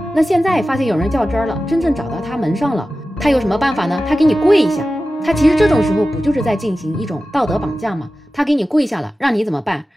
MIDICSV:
0, 0, Header, 1, 4, 480
1, 0, Start_track
1, 0, Tempo, 540054
1, 904, Time_signature, 4, 2, 24, 8
1, 4739, Tempo, 533333
1, 8855, End_track
2, 0, Start_track
2, 0, Title_t, "French horn"
2, 0, Program_c, 0, 60
2, 0, Note_on_c, 0, 65, 94
2, 398, Note_on_c, 0, 63, 84
2, 412, Note_off_c, 0, 65, 0
2, 642, Note_on_c, 0, 61, 76
2, 655, Note_off_c, 0, 63, 0
2, 889, Note_off_c, 0, 61, 0
2, 894, Note_on_c, 0, 61, 95
2, 1607, Note_on_c, 0, 58, 85
2, 1620, Note_off_c, 0, 61, 0
2, 2576, Note_off_c, 0, 58, 0
2, 2821, Note_on_c, 0, 58, 95
2, 3269, Note_off_c, 0, 58, 0
2, 3291, Note_on_c, 0, 61, 94
2, 3345, Note_on_c, 0, 63, 78
2, 3358, Note_off_c, 0, 61, 0
2, 3390, Note_on_c, 0, 61, 102
2, 3403, Note_off_c, 0, 63, 0
2, 3739, Note_on_c, 0, 63, 114
2, 3753, Note_off_c, 0, 61, 0
2, 4228, Note_on_c, 0, 61, 99
2, 4241, Note_off_c, 0, 63, 0
2, 4442, Note_on_c, 0, 65, 65
2, 4455, Note_off_c, 0, 61, 0
2, 4476, Note_on_c, 0, 63, 113
2, 4489, Note_off_c, 0, 65, 0
2, 6171, Note_off_c, 0, 63, 0
2, 6668, Note_on_c, 0, 63, 76
2, 6888, Note_off_c, 0, 63, 0
2, 8855, End_track
3, 0, Start_track
3, 0, Title_t, "Taiko and cinematic ensemble drums"
3, 57, Note_on_c, 9, 45, 67
3, 146, Note_off_c, 9, 45, 0
3, 184, Note_on_c, 9, 45, 65
3, 273, Note_off_c, 9, 45, 0
3, 304, Note_on_c, 9, 45, 66
3, 306, Note_on_c, 9, 48, 54
3, 393, Note_off_c, 9, 45, 0
3, 395, Note_off_c, 9, 48, 0
3, 423, Note_on_c, 9, 45, 94
3, 423, Note_on_c, 9, 48, 64
3, 512, Note_off_c, 9, 45, 0
3, 512, Note_off_c, 9, 48, 0
3, 657, Note_on_c, 9, 45, 98
3, 746, Note_off_c, 9, 45, 0
3, 788, Note_on_c, 9, 48, 54
3, 877, Note_off_c, 9, 48, 0
3, 896, Note_on_c, 9, 41, 108
3, 898, Note_on_c, 9, 47, 84
3, 909, Note_on_c, 9, 48, 70
3, 985, Note_off_c, 9, 41, 0
3, 987, Note_off_c, 9, 47, 0
3, 998, Note_off_c, 9, 48, 0
3, 1138, Note_on_c, 9, 41, 76
3, 1143, Note_on_c, 9, 48, 50
3, 1227, Note_off_c, 9, 41, 0
3, 1232, Note_off_c, 9, 48, 0
3, 1265, Note_on_c, 9, 48, 55
3, 1354, Note_off_c, 9, 48, 0
3, 1378, Note_on_c, 9, 47, 94
3, 1389, Note_on_c, 9, 48, 68
3, 1467, Note_off_c, 9, 47, 0
3, 1478, Note_off_c, 9, 48, 0
3, 1619, Note_on_c, 9, 41, 66
3, 1708, Note_off_c, 9, 41, 0
3, 1744, Note_on_c, 9, 47, 68
3, 1747, Note_on_c, 9, 48, 57
3, 1833, Note_off_c, 9, 47, 0
3, 1836, Note_off_c, 9, 48, 0
3, 1860, Note_on_c, 9, 47, 70
3, 1865, Note_on_c, 9, 48, 72
3, 1949, Note_off_c, 9, 47, 0
3, 1953, Note_off_c, 9, 48, 0
3, 1977, Note_on_c, 9, 47, 69
3, 2066, Note_off_c, 9, 47, 0
3, 2100, Note_on_c, 9, 47, 76
3, 2189, Note_off_c, 9, 47, 0
3, 2220, Note_on_c, 9, 47, 70
3, 2232, Note_on_c, 9, 48, 60
3, 2308, Note_off_c, 9, 47, 0
3, 2321, Note_off_c, 9, 48, 0
3, 2335, Note_on_c, 9, 47, 94
3, 2351, Note_on_c, 9, 48, 68
3, 2424, Note_off_c, 9, 47, 0
3, 2439, Note_off_c, 9, 48, 0
3, 2576, Note_on_c, 9, 47, 95
3, 2665, Note_off_c, 9, 47, 0
3, 2713, Note_on_c, 9, 48, 59
3, 2802, Note_off_c, 9, 48, 0
3, 2814, Note_on_c, 9, 41, 105
3, 2816, Note_on_c, 9, 45, 98
3, 2830, Note_on_c, 9, 48, 76
3, 2903, Note_off_c, 9, 41, 0
3, 2905, Note_off_c, 9, 45, 0
3, 2919, Note_off_c, 9, 48, 0
3, 3061, Note_on_c, 9, 41, 71
3, 3069, Note_on_c, 9, 48, 48
3, 3150, Note_off_c, 9, 41, 0
3, 3157, Note_off_c, 9, 48, 0
3, 3188, Note_on_c, 9, 48, 57
3, 3277, Note_off_c, 9, 48, 0
3, 3305, Note_on_c, 9, 37, 74
3, 3309, Note_on_c, 9, 48, 65
3, 3394, Note_off_c, 9, 37, 0
3, 3398, Note_off_c, 9, 48, 0
3, 3540, Note_on_c, 9, 37, 70
3, 3541, Note_on_c, 9, 41, 64
3, 3629, Note_off_c, 9, 37, 0
3, 3629, Note_off_c, 9, 41, 0
3, 3663, Note_on_c, 9, 48, 52
3, 3751, Note_off_c, 9, 48, 0
3, 3779, Note_on_c, 9, 48, 70
3, 3781, Note_on_c, 9, 45, 97
3, 3868, Note_off_c, 9, 48, 0
3, 3870, Note_off_c, 9, 45, 0
3, 4143, Note_on_c, 9, 48, 51
3, 4232, Note_off_c, 9, 48, 0
3, 4264, Note_on_c, 9, 48, 55
3, 4353, Note_off_c, 9, 48, 0
3, 4618, Note_on_c, 9, 48, 44
3, 4707, Note_off_c, 9, 48, 0
3, 4728, Note_on_c, 9, 41, 95
3, 4735, Note_on_c, 9, 48, 57
3, 4736, Note_on_c, 9, 45, 109
3, 4739, Note_on_c, 9, 47, 88
3, 4818, Note_off_c, 9, 41, 0
3, 4825, Note_off_c, 9, 48, 0
3, 4826, Note_off_c, 9, 45, 0
3, 4829, Note_off_c, 9, 47, 0
3, 4974, Note_on_c, 9, 41, 70
3, 4976, Note_on_c, 9, 45, 100
3, 4977, Note_on_c, 9, 47, 104
3, 4979, Note_on_c, 9, 48, 42
3, 5064, Note_off_c, 9, 41, 0
3, 5066, Note_off_c, 9, 45, 0
3, 5067, Note_off_c, 9, 47, 0
3, 5069, Note_off_c, 9, 48, 0
3, 5097, Note_on_c, 9, 48, 50
3, 5100, Note_on_c, 9, 45, 96
3, 5100, Note_on_c, 9, 47, 103
3, 5187, Note_off_c, 9, 48, 0
3, 5190, Note_off_c, 9, 45, 0
3, 5190, Note_off_c, 9, 47, 0
3, 5214, Note_on_c, 9, 48, 54
3, 5304, Note_off_c, 9, 48, 0
3, 5454, Note_on_c, 9, 41, 70
3, 5456, Note_on_c, 9, 45, 101
3, 5470, Note_on_c, 9, 47, 97
3, 5544, Note_off_c, 9, 41, 0
3, 5546, Note_off_c, 9, 45, 0
3, 5560, Note_off_c, 9, 47, 0
3, 5582, Note_on_c, 9, 48, 52
3, 5672, Note_off_c, 9, 48, 0
3, 5702, Note_on_c, 9, 48, 70
3, 5703, Note_on_c, 9, 45, 97
3, 5708, Note_on_c, 9, 47, 107
3, 5792, Note_off_c, 9, 48, 0
3, 5793, Note_off_c, 9, 45, 0
3, 5798, Note_off_c, 9, 47, 0
3, 6066, Note_on_c, 9, 48, 57
3, 6156, Note_off_c, 9, 48, 0
3, 6188, Note_on_c, 9, 47, 100
3, 6191, Note_on_c, 9, 45, 97
3, 6191, Note_on_c, 9, 48, 68
3, 6278, Note_off_c, 9, 47, 0
3, 6281, Note_off_c, 9, 45, 0
3, 6281, Note_off_c, 9, 48, 0
3, 6553, Note_on_c, 9, 48, 59
3, 6643, Note_off_c, 9, 48, 0
3, 6660, Note_on_c, 9, 41, 77
3, 6663, Note_on_c, 9, 47, 95
3, 6668, Note_on_c, 9, 45, 115
3, 6671, Note_on_c, 9, 48, 80
3, 6750, Note_off_c, 9, 41, 0
3, 6753, Note_off_c, 9, 47, 0
3, 6758, Note_off_c, 9, 45, 0
3, 6761, Note_off_c, 9, 48, 0
3, 8855, End_track
4, 0, Start_track
4, 0, Title_t, "Drums"
4, 422, Note_on_c, 9, 76, 43
4, 511, Note_off_c, 9, 76, 0
4, 660, Note_on_c, 9, 76, 44
4, 749, Note_off_c, 9, 76, 0
4, 903, Note_on_c, 9, 76, 55
4, 992, Note_off_c, 9, 76, 0
4, 1385, Note_on_c, 9, 76, 42
4, 1474, Note_off_c, 9, 76, 0
4, 1629, Note_on_c, 9, 76, 42
4, 1717, Note_off_c, 9, 76, 0
4, 1863, Note_on_c, 9, 76, 50
4, 1952, Note_off_c, 9, 76, 0
4, 2220, Note_on_c, 9, 76, 39
4, 2309, Note_off_c, 9, 76, 0
4, 2341, Note_on_c, 9, 76, 40
4, 2429, Note_off_c, 9, 76, 0
4, 2581, Note_on_c, 9, 76, 38
4, 2670, Note_off_c, 9, 76, 0
4, 2821, Note_on_c, 9, 76, 52
4, 2909, Note_off_c, 9, 76, 0
4, 3300, Note_on_c, 9, 76, 40
4, 3389, Note_off_c, 9, 76, 0
4, 3536, Note_on_c, 9, 76, 44
4, 3625, Note_off_c, 9, 76, 0
4, 3782, Note_on_c, 9, 76, 47
4, 3871, Note_off_c, 9, 76, 0
4, 4135, Note_on_c, 9, 76, 41
4, 4224, Note_off_c, 9, 76, 0
4, 4255, Note_on_c, 9, 76, 40
4, 4344, Note_off_c, 9, 76, 0
4, 4497, Note_on_c, 9, 76, 42
4, 4586, Note_off_c, 9, 76, 0
4, 4738, Note_on_c, 9, 76, 60
4, 4828, Note_off_c, 9, 76, 0
4, 5220, Note_on_c, 9, 76, 43
4, 5310, Note_off_c, 9, 76, 0
4, 5700, Note_on_c, 9, 76, 62
4, 5790, Note_off_c, 9, 76, 0
4, 6188, Note_on_c, 9, 76, 44
4, 6278, Note_off_c, 9, 76, 0
4, 6428, Note_on_c, 9, 76, 46
4, 6518, Note_off_c, 9, 76, 0
4, 6668, Note_on_c, 9, 76, 74
4, 6758, Note_off_c, 9, 76, 0
4, 8855, End_track
0, 0, End_of_file